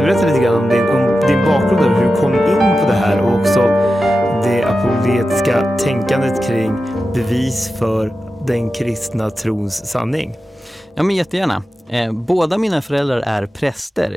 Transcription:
Already playing: G2 G3 A#3 D4 D5
0.14 G3 A#3 D4 A#4
0.34 G3 A#3 D4
0.53 G3 A#3 D4
0.70 G3 A#3 D4 D5
0.88 G3 A#3 D4
1.07 G3 A#3 D4
1.23 G2 C5
1.43 F#3 A3 D4
1.60 F#3 A3 D4
1.78 F#3 A3 D4 A#4
1.96 F#3 A3 D4
2.14 F#3 A3 D4
2.33 F#3 A3 D4 A4
2.53 F#3 A3 D4
2.60 G5
2.71 F#3 A3 D4
2.90 G2
3.08 G3 A#3 D4
3.27 G3 A#3 D4
3.44 G3 A#3 D4 D5
3.65 G3 A#3 D4
3.84 G3 A#3 D4
4.02 G3 A#3 D4 F5
4.22 G3 A#3 D4
4.43 G3 A#3 D4
4.63 G2 D#5
4.86 G3 C4 G4
5.08 G3 C4 G4
5.30 G3 C4 G4 D5
5.55 G3 C4 G4
5.79 G3 C4 G4
6.07 G3 C4 G4 C5
6.36 G3 C4 G4
6.67 G3 C4 G4
6.93 G1 D2 A#4
8.47 G4 A#4 D5

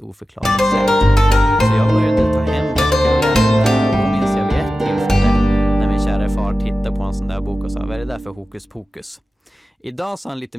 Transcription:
0.43 G1 G3 D5
0.59 C5
0.71 D4 G4 A#4
0.88 A#4
1.01 G1 D3
1.17 A4
1.30 D4 G4 A#4
1.59 A1 A3 C5
1.88 D#4 A4 C5
2.17 D#2 A3
2.47 D#4 A4 C5
2.75 D2 D3 D5
2.92 C5
3.04 C4 D4 F#4
3.22 A#4
3.34 A1 A3 C5
3.64 C4 D4 F#4 G4
3.93 G1 G3
4.21 D4 G4 A#4
4.50 D2 D3
4.80 D4 G4 A#4
4.86 G2
4.98 D3
5.09 G1 G3 G4
5.22 A#3
5.35 D4

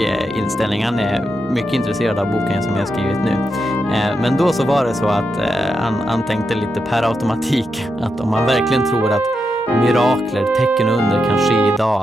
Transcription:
Already playing: C2 D#3 G#3 D#4 C5
0.25 C2 D#3 G#3 F4 C5
0.58 D#3 G#3 F4
0.90 C2 D#3 G#3 F4 F5
1.23 D#3 G#3 F4 D#5
1.56 A#1 D3 G#3 F4 D5
1.89 D3 G#3 F4
2.21 A#1 D3 G#3 F4 F5
2.54 D3 G#3 F4
2.85 C2 D#3 G3 D#4 G4
3.18 D#3 G3 D#4
3.50 C2 D#3 G3 D#4 C5
3.83 D#3 G3 D#4 G#4
4.16 A#1 D#3 G3 A#3 G4
4.50 D#3 G3 A#3
4.83 A#1 D3 G#3 A#3 F4
5.18 D3 G#3 A#3
5.53 D#2 D#3 G3 A#3 D#4
5.88 D#3 G3 A#3
6.23 D#2 D#3 G3 A#3
6.59 D#3 A#3
6.94 D#2 D#3 A#3 C4
7.30 D#3 A#3
7.65 D#2 D#3 G#3 A#3
8.01 D#3 A#3
8.35 D#2 A#3 G4 D#5
9.02 C5
9.34 A#4
9.67 G#1 C4 F4 G#4 D#5
9.99 D#4
10.32 C4 C5
10.98 F1 C4 G#4 F5

